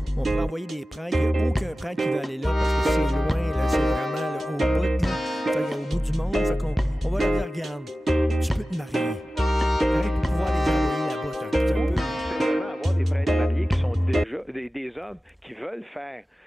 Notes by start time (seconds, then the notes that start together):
0.06 G1, closed hi-hat
0.25 F1 D#4 G#4 C5, closed hi-hat
0.49 muted clean electric guitar stroke
0.69 closed hi-hat
0.92 closed hi-hat
1.12 D#2 D#4 G4 C5, closed hi-hat
1.34 D#4 G4 C5
1.56 kick, cross-stick, closed hi-hat
1.78 closed hi-hat
1.98 D#4 G4 C5, closed hi-hat
2.23 cross-stick, closed hi-hat
2.43 C2 D#4 G4 A#4, closed hi-hat
2.65 closed hi-hat
2.85 A#1 D#4 A#4 C5 D#5, closed hi-hat
3.09 C4 D#4 G4, closed hi-hat
3.30 C2 C4 D#4 G4, kick, cross-stick, closed hi-hat
3.53 C2, closed hi-hat
3.72 A#1 D#4 A#4 C5 D#5, closed hi-hat
3.95 muted clean electric guitar stroke
4.16 closed hi-hat
4.40 C5 D#5, closed hi-hat
4.59 C2 D#4 A#4 C5 D#5, closed hi-hat
4.83 D#4 A#4 C5
5.03 A#3 C4 D#4, kick, cross-stick, closed hi-hat
5.26 closed hi-hat
5.46 D#4 A#4 C5 D#5, open hi-hat
5.71 C5 D#5, cross-stick
5.91 F1, closed hi-hat
6.13 closed hi-hat
6.33 F1 D#4 F4 G#4 C5 D#5, closed hi-hat
6.77 G1, kick, cross-stick, closed hi-hat
7.01 G1, closed hi-hat
7.19 F1 D#4 F4 G#4 C5 D#5, closed hi-hat
7.44 muted clean electric guitar stroke
7.64 closed hi-hat
7.87 G4 C5, closed hi-hat
8.07 D#2 D#4 G4 C5, closed hi-hat
8.30 D#4 G4 C5, closed hi-hat
8.50 kick, cross-stick, closed hi-hat
8.73 closed hi-hat
8.94 D#4 G4 C5, closed hi-hat
9.36 C2 D#4 G4 A#4, closed hi-hat
9.59 cross-stick, closed hi-hat
9.80 A#1 D#4 A#4 C5, closed hi-hat
10.03 C4 D#4 G4, closed hi-hat
10.23 C2 C4 D#4 G4, kick, cross-stick, closed hi-hat
10.47 C2, closed hi-hat
10.66 A#1 D#4 A#4 C5, closed hi-hat
10.90 muted clean electric guitar stroke
11.10 closed hi-hat
11.33 A#4 C5, closed hi-hat
11.53 C2 D#4 A#4 C5, closed hi-hat
11.75 D#4 A#4 C5
11.97 A#3 C4 D#4, kick, cross-stick, closed hi-hat
12.19 closed hi-hat
12.40 D#4 A#4 C5, closed hi-hat
12.64 A#4 C5
12.84 F2, closed hi-hat
13.06 closed hi-hat
13.27 D#2 D#4 F4 G#4 C5 D#5, closed hi-hat
13.71 F2, kick, cross-stick, closed hi-hat
13.94 F2, closed hi-hat
14.13 D#2 D#4 F4 G#4 C5 D#5, closed hi-hat